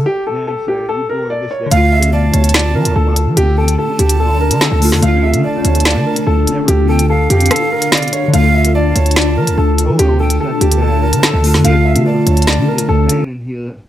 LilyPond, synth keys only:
\new Staff \with { instrumentName = "Synth keys" } { \time 4/4 \key d \minor \tempo 4 = 145 r1 | <d a f'>1~ | <d a f'>2.~ <d a f'>8 <d a f'>8 | <d a f'>1~ |
<d a f'>1 | <d a f'>1~ | <d a f'>2.~ <d a f'>8 <d a f'>8 | <d a f'>1 | }